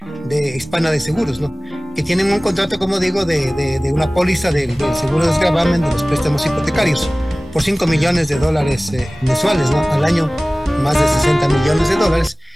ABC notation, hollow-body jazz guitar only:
X:1
M:4/4
L:1/8
Q:"Swing" 1/4=214
K:Cm
V:1 name="Hollow-body jazz guitar"
[G,,E,B,D]4- [G,,E,B,D] [E,B,D]3 | [G,,F,CD]4 [F,CD]4 | [G,,F,CD]4- [G,,F,CD] [F,CD]3 | [D,CFA]4 [G,=B,FA]4 |
z2 [G,B,E] z4 z | [G,B,E]4- [G,B,E] z3 | [G,B,E]4- [G,B,E] z3 | [G,B,E] z2 [G,B,E] z [G,B,E] z2 |
z3 [F,CEA]3 z2 | z6 z [F,CEA] | z2 [F,CEA] z2 [F,CEA] z2 |]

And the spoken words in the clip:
Hispana de Seguros, ¿no? Que tienen un contrato, como digo, de, de, una póliza del, seguro de desgravamen de los préstamos hipotecarios por 5 millones de dólares eh, mensuales, ¿no? Al año más de 60 millones de dólares.